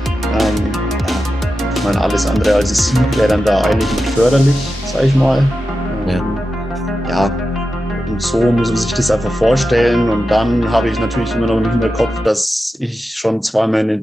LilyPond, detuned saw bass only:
\new Staff \with { instrumentName = "Detuned saw bass" } { \clef bass \time 4/4 \key f \minor \tempo 4 = 176 bes,,8 c,8 bes,,4 bes,,8 des,4 c,8 | bes,,8 bes,,2.~ bes,,8~ | bes,,8 c,8 bes,,4 bes,,4. bes,,8 | f,,1~ |
f,,1~ | f,,1~ | f,,1 | bes,,1~ |
bes,,1 | }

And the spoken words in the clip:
Ähm, ja, ich meine, alles andere als ein Sieg wäre dann da eigentlich nicht förderlich, sage ich mal. Ähm, ja. ja, und so muss man sich das einfach vorstellen. Und dann habe ich natürlich immer noch im Hinterkopf, dass ich schon zweimal in den